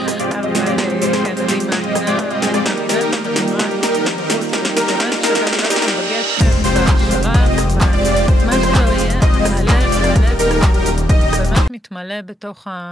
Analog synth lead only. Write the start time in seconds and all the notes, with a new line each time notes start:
0.20 D5
0.43 D#5
0.67 D5
0.78 C5
1.02 C5
1.37 C5
1.72 D#5
2.07 D5
2.30 D#5
2.54 D5
2.66 A#4
2.89 A#4
3.24 A#4
3.59 A#4
3.83 A#4
4.18 A#4
4.53 A#4
4.77 A#4
5.00 A#4
5.23 A#4
5.47 A#4
5.70 A#4
6.41 C5
6.64 C5
6.99 C5
7.34 D#5
7.81 D5
7.93 D5
8.28 C5
8.52 C5
8.87 C5
9.22 D#5
9.69 D5
9.81 D5
10.16 A#4
10.39 A#4
10.74 A#4
11.10 D#5
11.56 C5